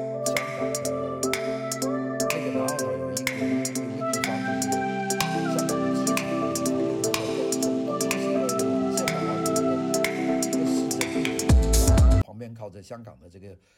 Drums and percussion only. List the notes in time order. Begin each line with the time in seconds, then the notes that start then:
0.26 closed hi-hat
0.37 finger snap, closed hi-hat
0.75 closed hi-hat
0.85 closed hi-hat
1.23 closed hi-hat
1.33 finger snap, closed hi-hat
1.72 closed hi-hat
1.82 closed hi-hat
2.20 closed hi-hat
2.30 finger snap, closed hi-hat
2.68 closed hi-hat
2.79 closed hi-hat
3.17 closed hi-hat
3.27 finger snap, closed hi-hat
3.65 closed hi-hat
3.75 closed hi-hat
4.13 closed hi-hat
4.24 finger snap, closed hi-hat
4.62 closed hi-hat
4.72 closed hi-hat
5.10 closed hi-hat
5.20 finger snap, closed hi-hat
5.59 closed hi-hat
5.69 closed hi-hat
6.07 closed hi-hat
6.17 finger snap, closed hi-hat
6.55 closed hi-hat
6.66 closed hi-hat
7.04 closed hi-hat
7.14 finger snap, closed hi-hat
7.52 closed hi-hat
7.63 closed hi-hat
8.01 closed hi-hat
8.11 finger snap, closed hi-hat
8.49 closed hi-hat
8.59 closed hi-hat
8.97 closed hi-hat
9.08 finger snap, closed hi-hat
9.46 closed hi-hat
9.56 closed hi-hat
9.94 closed hi-hat
10.04 finger snap, closed hi-hat
10.43 closed hi-hat
10.53 closed hi-hat
10.91 closed hi-hat
11.01 finger snap, closed hi-hat
11.25 finger snap
11.39 closed hi-hat
11.49 kick, closed hi-hat, maracas
11.63 maracas
11.73 open hi-hat, djembe tone, maracas
11.87 closed hi-hat, mid tom, djembe bass, maracas
11.98 kick, closed hi-hat, maracas
12.11 mid tom, djembe tone, maracas